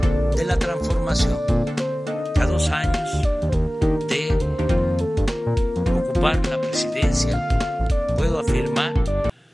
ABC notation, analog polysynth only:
X:1
M:4/4
L:1/16
Q:"Swing 16ths" 1/4=103
K:Bb
V:1 name="Analog polysynth"
[B,CDA]2 z6 [B,CDA] z2 [B,CDA] z2 [B,CDA] z | [B,DEG]2 z8 [B,DEG] z2 [B,DEG] z [B,DEG] | [B,CEF]2 z6 [B,CEF] z2 [B,CEF] z2 [B,CEF] z | [B,CDA]2 z8 [B,CDA] z2 [B,CDA] z [B,CDA] |]